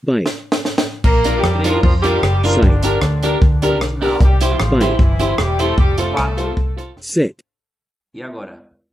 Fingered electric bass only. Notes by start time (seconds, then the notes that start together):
1.04 A#1
1.43 F2
1.83 F2
2.23 F#1
2.63 G1
3.01 D2
3.42 D2
3.81 B1
4.21 C2
4.60 A1
4.99 G1
5.39 E1
5.77 F1
6.18 C2
6.57 C2
6.96 E1